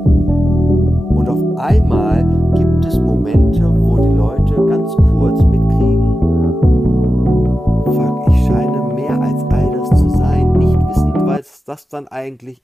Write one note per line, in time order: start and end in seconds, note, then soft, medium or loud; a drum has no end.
0.00 3.30 G3 medium
0.00 6.59 E5 medium
0.00 3.30 F#5 medium
0.00 3.30 D6 medium
0.05 0.19 E1 medium
0.05 0.63 E3 medium
0.05 0.64 G3 medium
0.05 0.64 D4 medium
0.05 0.64 F#4 medium
0.05 kick loud
0.05 closed hi-hat medium
0.27 0.96 E1 medium
0.27 0.77 D4 medium
0.27 closed hi-hat soft
0.47 closed hi-hat medium
0.68 0.81 E3 medium
0.68 0.81 G3 medium
0.68 0.81 D4 medium
0.68 0.81 F#4 medium
0.68 closed hi-hat medium
0.88 closed hi-hat medium
1.10 1.22 D2 medium
1.28 1.51 E3 medium
1.28 1.51 G3 medium
1.28 1.51 D4 medium
1.28 1.52 F#4 medium
1.28 closed hi-hat medium
1.51 closed hi-hat medium
1.70 1.97 E1 medium
1.70 kick loud
1.70 closed hi-hat medium
1.91 2.47 E3 medium
1.91 2.47 G3 medium
1.91 2.48 D4 medium
1.91 2.41 E4 medium
1.91 2.48 F#4 medium
1.91 closed hi-hat soft
2.11 2.82 E1 medium
2.11 closed hi-hat medium
2.33 closed hi-hat soft
2.52 3.29 E3 medium
2.52 3.30 G3 medium
2.52 3.30 D4 medium
2.52 3.15 E4 medium
2.52 3.30 F#4 medium
2.52 closed hi-hat medium
2.93 3.20 B1 medium
2.93 closed hi-hat medium
3.15 closed hi-hat medium
3.33 3.48 A1 medium
3.33 3.92 E3 medium
3.33 3.92 A3 medium
3.33 3.92 C#4 medium
3.33 3.92 G4 medium
3.33 9.88 A4 medium
3.33 6.60 G5 medium
3.33 6.60 C#6 medium
3.33 kick loud
3.33 closed hi-hat medium
3.56 4.25 A1 medium
3.56 closed hi-hat soft
3.76 closed hi-hat medium
3.97 4.09 E3 medium
3.97 4.09 A3 medium
3.97 4.09 C#4 medium
3.97 4.10 G4 medium
3.97 closed hi-hat medium
4.16 closed hi-hat medium
4.38 4.50 G1 medium
4.56 4.79 E3 medium
4.56 4.79 A3 medium
4.56 4.80 C#4 medium
4.56 4.80 G4 medium
4.56 closed hi-hat medium
4.79 closed hi-hat soft
4.98 5.25 A1 medium
4.98 kick loud
4.98 closed hi-hat medium
5.20 5.76 E3 medium
5.20 5.76 A3 medium
5.20 5.76 C#4 medium
5.20 5.76 G4 medium
5.20 closed hi-hat soft
5.40 6.10 A1 medium
5.40 kick loud
5.40 closed hi-hat medium
5.62 closed hi-hat soft
5.79 6.58 E3 medium
5.79 6.58 A3 medium
5.79 6.58 C#4 medium
5.79 6.58 G4 medium
5.79 closed hi-hat medium
6.22 6.49 E2 medium
6.22 closed hi-hat medium
6.44 closed hi-hat soft
6.62 6.77 B1 medium
6.62 7.20 D3 medium
6.62 7.20 A3 medium
6.62 7.21 B3 medium
6.62 7.21 F#4 medium
6.62 9.89 D5 medium
6.62 11.37 F#5 medium
6.62 9.89 B5 medium
6.62 kick loud
6.62 closed hi-hat medium
6.85 7.54 B1 medium
6.85 closed hi-hat soft
7.04 closed hi-hat medium
7.25 7.38 D3 medium
7.25 7.38 A3 medium
7.25 7.38 B3 medium
7.25 7.38 F#4 medium
7.25 closed hi-hat soft
7.45 closed hi-hat medium
7.67 7.79 A1 medium
7.85 8.08 D3 medium
7.85 8.08 A3 medium
7.85 8.09 B3 medium
7.85 8.09 F#4 medium
7.85 closed hi-hat medium
8.08 closed hi-hat soft
8.27 8.54 B1 medium
8.27 kick loud
8.27 closed hi-hat medium
8.49 9.05 D3 medium
8.49 9.05 A3 medium
8.49 9.05 B3 medium
8.49 9.05 F#4 medium
8.49 closed hi-hat soft
8.68 closed hi-hat medium
8.91 closed hi-hat soft
9.08 9.87 D3 medium
9.08 9.87 A3 medium
9.08 9.87 B3 medium
9.08 9.87 F#4 medium
9.08 closed hi-hat medium
9.50 9.64 F#1 medium
9.50 closed hi-hat medium
9.73 closed hi-hat soft
9.91 10.06 E1 medium
9.91 10.49 E3 medium
9.91 10.49 G3 medium
9.91 11.37 G3 medium
9.91 10.50 D4 medium
9.91 10.50 F#4 medium
9.91 11.37 E5 medium
9.91 11.37 D6 medium
9.91 kick loud
9.91 closed hi-hat medium
10.14 10.83 E1 medium
10.14 closed hi-hat soft
10.33 closed hi-hat medium
10.54 10.67 E3 medium
10.54 10.67 G3 medium
10.54 10.67 D4 medium
10.54 10.67 F#4 medium
10.54 closed hi-hat soft
10.74 closed hi-hat medium
10.96 11.08 D2 medium
11.14 11.37 E3 medium
11.14 11.37 G3 medium
11.14 11.37 D4 medium
11.14 11.37 F#4 loud
11.14 closed hi-hat medium